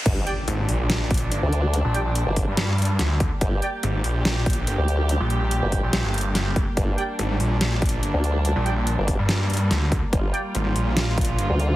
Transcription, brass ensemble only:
\new Staff \with { instrumentName = "Brass ensemble" } { \time 4/4 \key g \phrygian \tempo 4 = 143 r8 <g' d'' g''>8 r2. | r8 <g' d'' g''>8 r2. | r8 <g' d'' g''>8 r2. | r1 |
r8 <g' d'' g''>8 r2. | r8 <g' d'' g''>8 r2. | r8 <g' d'' g''>8 r2. | }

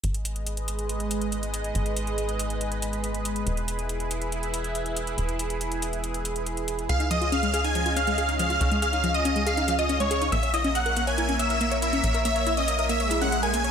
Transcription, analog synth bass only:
\new Staff \with { instrumentName = "Analog synth bass" } { \clef bass \time 4/4 \key gis \minor \tempo 4 = 140 gis,,1 | gis,,1 | e,,1 | e,,1 |
cis,1 | cis,1 | ais,,1 | ais,,1 | }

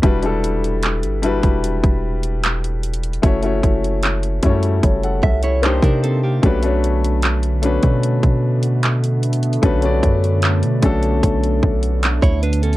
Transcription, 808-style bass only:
\new Staff \with { instrumentName = "808-style bass" } { \clef bass \time 4/4 \key b \minor \tempo 4 = 75 e,,4~ e,,16 g,,8 e,,8 e,,4.~ e,,16 | fis,,8 fis,,4 fis,8 fis,,8 c,8. c8. | b,,4.~ b,,16 b,8 b,4.~ b,16 | b,,8 fis,8. b,16 b,,8 b,,8 b,,8. d,8. | }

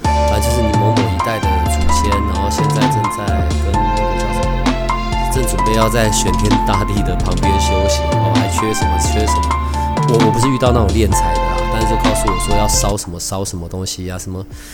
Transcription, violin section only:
\new Staff \with { instrumentName = "Violin section" } { \time 4/4 \key d \minor \tempo 4 = 130 d''2 f''8 g''4 f''8 | r1 | c''2 e''8 f''4 c''8 | r1 |
d''2 f''8 g''4 f''8 | r1 | c''2 e''8 f''4 c''8 | }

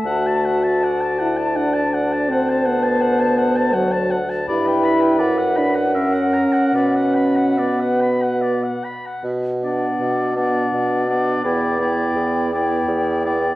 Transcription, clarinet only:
\new Staff \with { instrumentName = "Clarinet" } { \time 3/4 \key d \major \tempo 4 = 82 e''4 d''2 | c''2~ c''8 r8 | \key b \minor b'2 ais'4 | b'2~ b'8 r8 |
r8 d'4 d'4 d'8 | e'8 e'4 e'4 e'8 | }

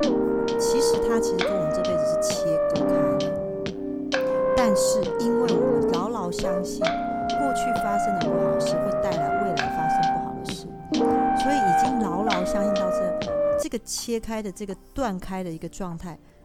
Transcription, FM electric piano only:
\new Staff \with { instrumentName = "FM electric piano" } { \time 6/8 \key c \minor \tempo 4. = 44 <bes c' ees' g'>2. | <ees g c' d' g'>2. | <f bes c' d' aes'>2. | <d ees bes c' g'>2. |
<bes c' ees' bes'>2. | }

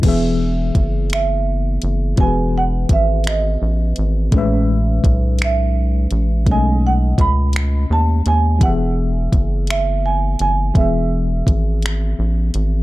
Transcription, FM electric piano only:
\new Staff \with { instrumentName = "FM electric piano" } { \time 6/8 \key e \major \tempo 4. = 56 <e b gis' e''>2. | <e b fis' gis' b'>2. | <a, gis cis' b' e''>2. | <b, gis a cis' dis''>2. |
<e b g' gis' e''>2. | <e b gis' e''>2. | }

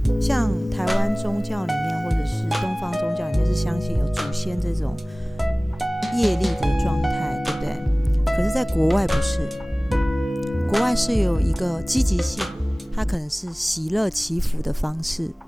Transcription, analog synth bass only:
\new Staff \with { instrumentName = "Analog synth bass" } { \clef bass \time 4/4 \key cis \minor \tempo 4 = 73 a,,8. a,,16 r4. a,,16 a,8 r8. | gis,,8 a,,16 a,,16 r8 gis,,8 r16 b,,16 b,,8 r8 b,,8 | cis,8. gis,,16 r8 gis,,4 b,,8 b,,8 r16 b,,16 | cis,8 r16 e,16 r8 dis,16 dis,16 r16 cis,16 cis,8 cis,16 cis,16 r16 gis,,16 | }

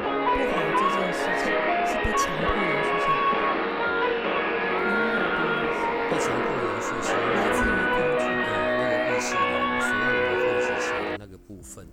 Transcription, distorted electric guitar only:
\new Staff \with { instrumentName = "Distorted electric guitar" } { \clef bass \time 4/4 \key b \lydian \tempo 4 = 129 cis8 gis8 eis8 gis8 eis'8 cis'8 eis8 gis8 | cis8 gis8 eis8 gis8 eis'8 cis'8 eis8 fis,8 | fis,8 ais8 fis8 ais8 fis'8 cis'8 fis8 ais8 | fis,8 ais8 fis8 ais8 fis'8 cis'8 fis8 ais8 |
<b, fis b>4 <b, fis b>8 <fis b>8 <b, fis b>4 <b, fis b>8 <fis b>8 | <b, fis b>4 <b, fis b>8 <fis b>8 <b, fis b>4 <b, fis b>8 <gis, dis gis>8 | }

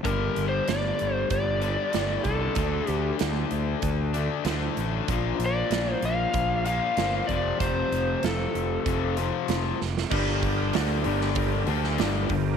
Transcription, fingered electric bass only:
\new Staff \with { instrumentName = "Fingered electric bass" } { \clef bass \time 4/4 \key g \minor \tempo 4 = 95 g,,8 g,,8 g,,8 g,,8 g,,4 g,,8 c,8 | d,8 d,8 d,8 d,8 d,4 d,8 a,,8 | bes,,8 bes,,8 bes,,8 bes,,8 bes,,4 g,,8 f,,8 | f,,8 f,,8 f,,8 f,,8 f,,4 f,,8 f,,8 |
g,,4 d,8 g,,4 d,8 g,,8 g,,8 | }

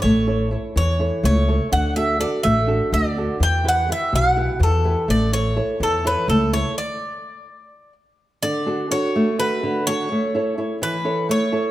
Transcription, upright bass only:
\new Staff \with { instrumentName = "Upright bass" } { \clef bass \time 7/8 \key d \major \tempo 4 = 125 a,,4. e,4 cis,4 | d,4. a,,4 d,4 | e,4. b,,4 e,4 | a,,4. e,4 cis,4 |
r2. r8 | r2. r8 | r2. r8 | }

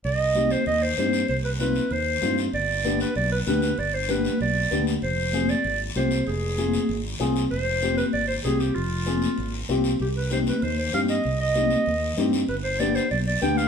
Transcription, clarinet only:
\new Staff \with { instrumentName = "Clarinet" } { \time 4/4 \key c \minor \tempo 4 = 193 ees''4. c''8 ees''8 c''8 c''4 | c''8 b'8 b'4 c''4. r8 | d''4. b'8 d''8 b'8 b'4 | d''8 c''8 b'4 d''4. r8 |
c''4. d''4 r8 c''4 | aes'2~ aes'8 r4. | c''4. b'8 d''8 c''8 aes'8 g'8 | f'2. r4 |
g'8 b'8 c''8 b'8 c''8 c''8 f''8 ees''8~ | ees''8 ees''2. r8 | b'8 c''8 d''8 c''8 d''8 d''8 g''8 f''8 | }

